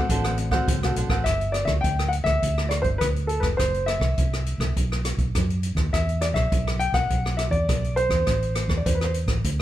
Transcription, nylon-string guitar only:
0.12 D3 A3 C4 F#4
0.53 A3 C4 F#4
0.68 A2
0.83 A3 C4 F#4

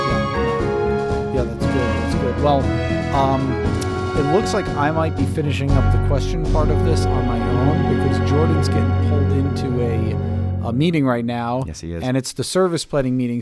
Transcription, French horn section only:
Already playing: C#5
0.35 A#4
0.60 G#4
1.62 C#4
2.12 B3
2.63 E4
3.14 F#4
3.33 E4
3.48 G#4
3.65 F#4
5.69 F#4

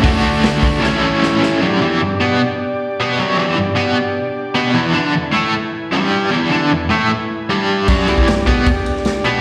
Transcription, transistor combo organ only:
0.04 F#4 A4 D5
0.81 E4 A4 C#5
1.60 D4 G4 D5
4.73 E4 B4 G#5
7.88 D4 G4 D5

